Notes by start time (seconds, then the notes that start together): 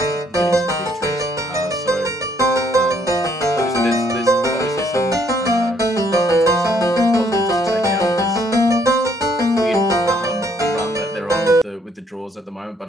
0.00 D3 D#5
0.34 F3 D5
0.53 C5
0.68 D#3 A#4
0.86 A4
1.02 D3 A#4
1.20 D5
1.37 A#4
1.54 D#5
1.71 D5
1.88 C5
2.05 A#4
2.21 D5
2.40 C3 C5
2.56 A#4
2.74 C5
2.91 D5
3.07 F3 D#5
3.24 D#3
3.41 D3 F5
3.58 C3
3.75 A#2 G5
3.91 D#5
4.10 D5
4.27 C5
4.44 C3 A#4
4.59 D3
4.78 D#3
4.94 C3
5.12 D4 F5
5.29 C4
5.45 A#3 D5
5.79 A3 E5
5.97 G3
6.12 F3 D5
6.29 E3
6.46 F3 C5
6.65 A3
6.81 F3
6.96 A#3
7.14 A3
7.32 G3
7.49 F3
7.67 A3
7.84 G3 A#4
8.00 F3
8.18 G3
8.36 A3
8.52 A#3 E5
8.71 D5
8.86 C4 C5
9.05 A#4
9.21 D4 A4
9.39 A#3
9.57 A3
9.74 G3
9.90 F3 A#4
10.08 C5
10.24 D5
10.42 A#4
10.59 D3 F5
10.78 E5
10.95 D5
11.30 E3 C5
11.46 B4